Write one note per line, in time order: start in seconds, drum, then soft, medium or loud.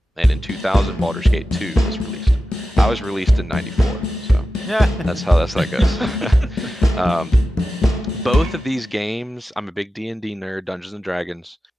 0.24 kick loud
0.24 closed hi-hat medium
0.24 muted conga soft
0.49 open hi-hat medium
0.49 muted conga soft
0.74 kick loud
0.74 snare loud
0.74 closed hi-hat medium
0.74 high conga medium
0.99 open hi-hat medium
0.99 low conga medium
1.25 kick loud
1.25 closed hi-hat medium
1.25 muted conga medium
1.51 open hi-hat medium
1.51 muted conga soft
1.51 low conga medium
1.76 kick medium
1.76 snare loud
1.76 closed hi-hat medium
1.76 high conga medium
2.00 open hi-hat medium
2.00 high conga medium
2.27 kick medium
2.27 closed hi-hat medium
2.52 open hi-hat medium
2.52 muted conga medium
2.77 kick loud
2.77 snare loud
2.77 closed hi-hat medium
2.77 high conga medium
3.04 open hi-hat medium
3.27 kick loud
3.27 closed hi-hat medium
3.27 muted conga soft
3.53 open hi-hat medium
3.53 muted conga soft
3.53 low conga medium
3.78 kick loud
3.78 snare loud
3.78 closed hi-hat medium
3.78 high conga medium
4.03 open hi-hat medium
4.03 high conga medium
4.30 kick medium
4.30 closed hi-hat medium
4.30 muted conga soft
4.55 open hi-hat medium
4.55 muted conga medium
4.80 kick loud
4.80 snare loud
4.80 closed hi-hat medium
4.80 high conga medium
5.05 open hi-hat medium
5.05 low conga medium
5.30 kick loud
5.30 closed hi-hat medium
5.30 muted conga soft
5.56 open hi-hat medium
5.56 muted conga soft
5.56 low conga medium
5.81 kick loud
5.81 snare medium
5.81 closed hi-hat medium
5.81 high conga medium
6.06 open hi-hat medium
6.06 high conga medium
6.32 kick loud
6.32 closed hi-hat medium
6.57 open hi-hat medium
6.57 muted conga medium
6.82 kick loud
6.82 snare loud
6.82 closed hi-hat medium
6.82 high conga medium
7.05 open hi-hat medium
7.05 low conga medium
7.32 kick loud
7.32 closed hi-hat medium
7.32 muted conga medium
7.57 open hi-hat medium
7.57 muted conga medium
7.57 low conga medium
7.82 kick loud
7.82 snare loud
7.82 closed hi-hat medium
7.82 high conga medium
8.07 open hi-hat medium
8.07 high conga medium
8.34 kick medium
8.34 crash medium
8.34 muted conga medium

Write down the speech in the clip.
And in 2000, Baldur's Gate 2 was released. I was released in 94. So, Yeah. that's how that's how that goes. um, both of these games, I'm a big D&D nerd, Dungeons and Dragons.